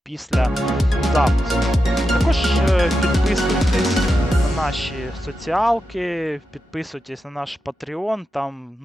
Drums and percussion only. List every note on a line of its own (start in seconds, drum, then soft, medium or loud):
0.33 kick loud
0.33 snare soft
0.33 closed hi-hat medium
0.45 closed hi-hat soft
0.56 open hi-hat loud
0.68 closed hi-hat soft
0.80 kick loud
0.80 closed hi-hat medium
0.92 closed hi-hat soft
1.03 snare medium
1.03 open hi-hat medium
1.15 closed hi-hat soft
1.27 kick loud
1.27 snare medium
1.27 closed hi-hat medium
1.39 closed hi-hat soft
1.50 open hi-hat loud
1.62 snare medium
1.62 closed hi-hat soft
1.74 kick loud
1.74 closed hi-hat medium
1.85 closed hi-hat soft
1.97 snare medium
1.97 open hi-hat loud
2.09 closed hi-hat soft
2.21 kick loud
2.21 snare medium
2.21 closed hi-hat medium
2.32 closed hi-hat soft
2.44 snare medium
2.44 open hi-hat loud
2.56 closed hi-hat soft
2.67 kick loud
2.67 snare medium
2.67 closed hi-hat medium
2.79 closed hi-hat soft
2.91 snare medium
2.91 open hi-hat loud
3.03 closed hi-hat soft
3.14 kick loud
3.14 snare medium
3.14 closed hi-hat medium
3.26 snare medium
3.26 closed hi-hat soft
3.38 snare medium
3.38 open hi-hat loud
3.50 snare medium
3.50 closed hi-hat soft
3.61 kick loud
3.61 snare medium
3.61 closed hi-hat medium
3.67 snare medium
3.73 snare medium
3.73 closed hi-hat soft
3.79 snare medium
3.85 snare loud
3.85 open hi-hat loud
3.91 snare loud
3.96 snare medium
3.96 closed hi-hat soft
4.02 snare medium
4.08 kick loud
4.08 snare medium
4.32 kick loud
4.32 crash medium